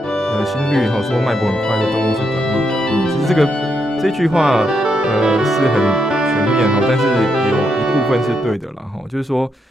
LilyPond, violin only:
\new Staff \with { instrumentName = "Violin" } { \time 3/4 \key g \major \tempo 4 = 168 d''4. a''8 g''4 | e''4. b''8 a''4 | e''4. b''8 a''8 g''8 | fis''2~ fis''8 r8 |
d''2 d''4 | d''2 d''4 | e''2. | d''2~ d''8 r8 | }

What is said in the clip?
呃，心率哈，说脉搏很快的动物是短命的了。嗯，其实这个这句话呃是很全面哈，但是有一部分是对的了哈，就是说。